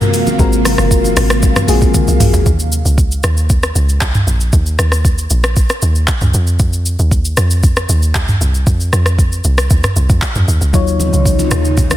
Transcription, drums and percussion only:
0.01 mid tom medium
0.01 high conga medium
0.01 shaker soft
0.14 open hi-hat medium
0.14 shaker medium
0.27 high conga medium
0.27 shaker medium
0.39 kick loud
0.39 shaker medium
0.53 shaker soft
0.65 cross-stick medium
0.65 open hi-hat medium
0.65 high conga medium
0.65 shaker medium
0.78 cross-stick medium
0.78 shaker medium
0.91 kick loud
0.91 shaker medium
1.04 high conga medium
1.04 shaker medium
1.17 cross-stick medium
1.17 open hi-hat medium
1.17 low conga medium
1.17 shaker medium
1.30 cross-stick loud
1.30 shaker medium
1.42 kick loud
1.42 low conga medium
1.42 shaker medium
1.56 cross-stick loud
1.56 mid tom medium
1.56 high conga medium
1.56 shaker medium
1.68 open hi-hat medium
1.68 shaker loud
1.81 kick loud
1.81 high conga medium
1.81 shaker medium
1.94 kick medium
1.94 high tom medium
1.94 shaker medium
2.08 high conga medium
2.08 shaker medium
2.20 mid tom loud
2.20 open hi-hat medium
2.20 shaker medium
2.33 floor tom loud
2.33 high conga medium
2.33 shaker medium
2.46 kick loud
2.46 shaker medium
2.59 shaker soft
2.72 shaker medium
2.85 shaker medium
2.98 kick loud
2.98 shaker medium
3.12 shaker medium
3.23 cross-stick medium
3.23 shaker medium
3.37 shaker medium
3.50 kick loud
3.50 shaker medium
3.63 cross-stick medium
3.63 shaker medium
3.76 shaker medium
3.89 shaker medium
4.01 kick medium
4.01 clap loud
4.01 shaker medium
4.15 mid tom medium
4.15 shaker soft
4.27 shaker medium
4.40 shaker medium
4.53 kick loud
4.53 shaker medium
4.66 shaker soft
4.79 cross-stick medium
4.79 shaker medium
4.92 cross-stick medium
4.92 shaker medium
5.05 kick medium
5.05 shaker medium
5.18 shaker medium
5.30 shaker medium
5.44 cross-stick loud
5.44 shaker medium
5.56 kick loud
5.56 shaker medium
5.70 cross-stick medium
5.70 shaker medium
5.82 shaker loud
5.95 shaker soft
6.08 kick medium
6.08 clap medium
6.08 shaker medium
6.21 mid tom medium
6.21 shaker soft
6.34 shaker medium
6.47 shaker medium
6.59 kick loud
6.59 shaker medium
6.73 shaker soft
6.86 shaker medium
6.99 shaker medium
7.11 kick loud
7.11 shaker medium
7.25 shaker medium
7.37 cross-stick medium
7.37 shaker medium
7.51 shaker medium
7.63 kick loud
7.63 shaker medium
7.76 cross-stick medium
7.76 shaker medium
7.89 shaker medium
8.03 shaker medium
8.15 kick medium
8.15 clap loud
8.15 shaker medium
8.28 mid tom medium
8.28 shaker soft
8.41 shaker medium
8.54 shaker medium
8.67 kick loud
8.67 shaker medium
8.80 shaker soft
8.93 cross-stick medium
8.93 shaker medium
9.06 cross-stick medium
9.06 shaker medium
9.19 kick medium
9.19 shaker medium
9.32 shaker medium
9.44 shaker medium
9.58 cross-stick loud
9.58 shaker medium
9.70 kick loud
9.70 shaker medium
9.84 cross-stick medium
9.84 mid tom medium
9.84 shaker medium
9.96 shaker medium
10.10 kick medium
10.10 shaker soft
10.22 kick medium
10.22 clap medium
10.22 shaker medium
10.35 mid tom medium
10.35 shaker soft
10.48 shaker medium
10.61 shaker medium
10.74 kick loud
10.74 shaker medium
10.87 shaker soft
10.99 high conga medium
10.99 shaker medium
11.13 shaker medium
11.26 kick medium
11.26 shaker medium
11.39 high conga medium
11.39 shaker medium
11.51 cross-stick medium
11.51 low conga medium
11.51 shaker medium
11.65 shaker medium
11.77 kick loud
11.77 low conga medium
11.77 shaker medium
11.91 cross-stick medium
11.91 high conga medium
11.91 shaker medium

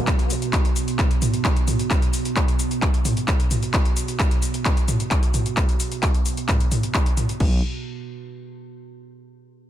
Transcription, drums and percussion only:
0.07 kick loud
0.07 clap loud
0.07 closed hi-hat medium
0.07 shaker soft
0.19 closed hi-hat medium
0.19 shaker soft
0.30 open hi-hat loud
0.30 shaker medium
0.42 closed hi-hat medium
0.42 shaker soft
0.53 kick loud
0.53 clap loud
0.53 closed hi-hat medium
0.53 shaker soft
0.65 closed hi-hat medium
0.65 shaker soft
0.76 open hi-hat medium
0.76 shaker medium
0.88 closed hi-hat medium
0.88 shaker soft
0.99 kick loud
0.99 clap loud
0.99 closed hi-hat medium
0.99 shaker soft
1.11 closed hi-hat medium
1.11 shaker soft
1.22 mid tom loud
1.22 open hi-hat loud
1.22 shaker medium
1.34 closed hi-hat medium
1.34 shaker soft
1.45 kick loud
1.45 clap loud
1.45 closed hi-hat medium
1.45 shaker soft
1.56 closed hi-hat medium
1.56 shaker soft
1.68 mid tom loud
1.68 open hi-hat medium
1.68 shaker medium
1.79 closed hi-hat medium
1.79 shaker soft
1.91 kick loud
1.91 clap loud
1.91 closed hi-hat medium
1.91 shaker soft
2.02 closed hi-hat medium
2.02 shaker soft
2.13 open hi-hat loud
2.13 shaker medium
2.25 closed hi-hat medium
2.25 shaker soft
2.36 kick loud
2.36 clap loud
2.36 closed hi-hat medium
2.36 shaker soft
2.48 closed hi-hat medium
2.48 shaker soft
2.59 open hi-hat medium
2.59 shaker medium
2.71 closed hi-hat medium
2.71 shaker soft
2.82 kick loud
2.82 clap loud
2.82 closed hi-hat medium
2.82 shaker soft
2.94 closed hi-hat medium
2.94 shaker soft
3.05 mid tom medium
3.05 open hi-hat loud
3.05 shaker medium
3.17 closed hi-hat medium
3.17 shaker soft
3.28 kick loud
3.28 clap loud
3.28 closed hi-hat medium
3.28 shaker soft
3.40 closed hi-hat medium
3.40 shaker soft
3.51 mid tom medium
3.51 open hi-hat medium
3.51 shaker medium
3.63 closed hi-hat medium
3.63 shaker soft
3.74 kick loud
3.74 clap loud
3.74 closed hi-hat medium
3.74 shaker soft
3.85 closed hi-hat medium
3.85 shaker soft
3.97 open hi-hat loud
3.97 shaker medium
4.08 closed hi-hat medium
4.08 shaker soft
4.19 kick loud
4.19 clap loud
4.19 closed hi-hat medium
4.19 shaker soft
4.31 closed hi-hat medium
4.31 shaker soft
4.42 open hi-hat medium
4.42 shaker medium
4.54 closed hi-hat medium
4.54 shaker soft
4.65 kick loud
4.65 clap loud
4.65 closed hi-hat medium
4.65 shaker soft
4.77 closed hi-hat medium
4.77 shaker soft
4.88 mid tom medium
4.88 open hi-hat loud
4.88 shaker medium
5.00 closed hi-hat medium
5.00 shaker soft
5.11 kick loud
5.11 clap loud
5.11 closed hi-hat medium
5.11 shaker soft
5.23 closed hi-hat medium
5.23 shaker soft
5.34 mid tom loud
5.34 open hi-hat medium
5.34 shaker medium
5.46 closed hi-hat medium
5.46 shaker soft
5.57 kick loud
5.57 clap loud
5.57 closed hi-hat medium
5.57 shaker soft
5.69 closed hi-hat medium
5.69 shaker soft
5.80 open hi-hat loud
5.80 shaker medium
5.92 closed hi-hat medium
5.92 shaker soft
6.03 kick loud
6.03 clap loud
6.03 closed hi-hat medium
6.03 shaker soft
6.14 closed hi-hat medium
6.14 shaker soft
6.26 open hi-hat medium
6.26 shaker medium
6.37 closed hi-hat medium
6.37 shaker soft
6.49 kick loud
6.49 clap loud
6.49 closed hi-hat medium
6.49 mid tom medium
6.49 shaker soft
6.60 closed hi-hat medium
6.60 shaker soft
6.72 mid tom medium
6.72 open hi-hat loud
6.72 shaker medium
6.83 closed hi-hat medium
6.83 shaker soft
6.94 kick loud
6.94 clap loud
6.94 closed hi-hat medium
6.94 shaker soft
7.06 closed hi-hat medium
7.06 shaker soft
7.17 mid tom medium
7.17 open hi-hat medium
7.17 shaker medium
7.29 closed hi-hat medium
7.29 shaker soft
7.40 kick loud
7.40 crash medium

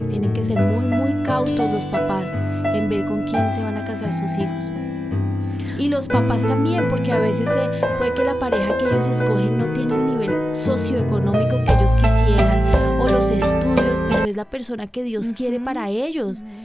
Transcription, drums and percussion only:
11.69 kick medium
11.69 closed hi-hat medium
12.04 closed hi-hat soft
12.38 cross-stick medium
12.38 closed hi-hat soft
12.73 kick medium
12.73 closed hi-hat soft
13.08 closed hi-hat medium
13.43 closed hi-hat soft
13.77 cross-stick medium
13.77 closed hi-hat medium
14.12 closed hi-hat soft

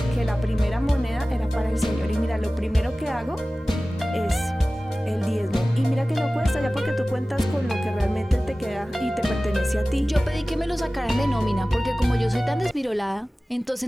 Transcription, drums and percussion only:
0.28 closed hi-hat soft
0.58 kick medium
0.58 snare soft
0.58 closed hi-hat soft
0.89 kick loud
0.89 closed hi-hat medium
1.20 closed hi-hat soft
1.51 closed hi-hat soft
1.82 snare medium
1.82 closed hi-hat medium
2.13 closed hi-hat soft
2.44 closed hi-hat soft
2.75 kick medium
2.75 closed hi-hat medium
3.06 closed hi-hat soft
3.37 closed hi-hat soft
3.68 snare medium
3.68 closed hi-hat medium
3.99 closed hi-hat soft
4.29 kick medium
4.29 closed hi-hat medium
4.60 kick medium
4.60 closed hi-hat medium
4.92 closed hi-hat soft
5.23 closed hi-hat soft
5.53 snare medium
5.53 closed hi-hat medium
5.84 closed hi-hat soft
6.15 closed hi-hat soft
6.45 kick medium
6.45 closed hi-hat medium
6.77 closed hi-hat soft
7.07 closed hi-hat soft
7.38 snare medium
7.38 closed hi-hat medium
7.70 closed hi-hat soft
8.00 kick medium
8.00 closed hi-hat soft
8.31 kick medium
8.31 closed hi-hat medium
8.62 closed hi-hat soft
8.93 closed hi-hat medium
9.23 snare medium
9.23 closed hi-hat medium
9.54 closed hi-hat soft
9.85 closed hi-hat soft
10.16 kick loud
10.16 closed hi-hat medium
10.47 closed hi-hat soft
10.79 closed hi-hat soft
11.09 snare medium
11.09 closed hi-hat medium
11.40 closed hi-hat soft
11.71 kick medium
11.71 closed hi-hat soft
12.02 kick medium
12.02 closed hi-hat medium
12.33 closed hi-hat soft
12.64 closed hi-hat soft

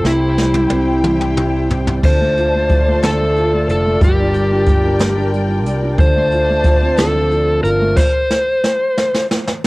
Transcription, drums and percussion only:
0.05 snare soft
0.38 snare medium
0.54 high tom soft
0.70 high tom medium
1.04 mid tom medium
1.21 mid tom medium
1.37 mid tom medium
1.71 floor tom medium
1.87 floor tom medium
2.03 kick medium
2.03 crash medium
2.37 closed hi-hat soft
2.69 kick medium
2.69 closed hi-hat medium
3.02 snare medium
3.02 closed hi-hat medium
3.36 closed hi-hat soft
3.69 closed hi-hat medium
4.01 kick loud
4.01 closed hi-hat medium
4.34 closed hi-hat medium
4.66 kick medium
4.66 closed hi-hat medium
4.99 snare medium
4.99 closed hi-hat medium
5.33 closed hi-hat soft
5.66 closed hi-hat medium
5.98 kick loud
5.98 closed hi-hat medium
6.31 closed hi-hat medium
6.64 kick medium
6.64 closed hi-hat medium
6.97 snare loud
6.97 closed hi-hat medium
7.31 closed hi-hat soft
7.65 closed hi-hat medium
7.97 kick loud
7.97 snare medium
7.97 crash medium
8.31 snare medium
8.64 snare medium
8.98 snare medium
9.15 snare medium
9.31 snare medium
9.47 snare medium

